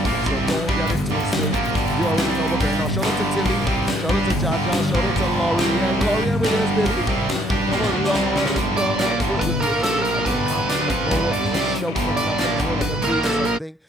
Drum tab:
HH |o---o---o---o---|o---o---o---o---|o---o---o---o---|o---o---o---o---|
SD |----o-------o---|----o-------oo--|----o-------o---|----o-------oo--|
BD |o-o---o-o-----o-|o-------o-------|o-o---o-o-----o-|o-------o-------|

HH |o---o-----------|x-x-x-x-x-x-x-x-|x-x-x-x-x-x-x-x-|x-x-x-x-x-x-x-x-|
SD |----o---oo-oo-oo|----o-------o---|----o------oo---|----o-------o---|
BD |o-o---o---------|o-----o-o-------|o-----o-o-------|o-----o-o-------|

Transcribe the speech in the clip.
So don't get it twisted. You already know what's going on. Shout out to Tilly. Shout out to Jaja. Shout out to Laurier. Laurier is, baby. Oh, well, Lord of God, I'm, what, what, you, your company boy, you ain't shout me nothing, so I could do you something.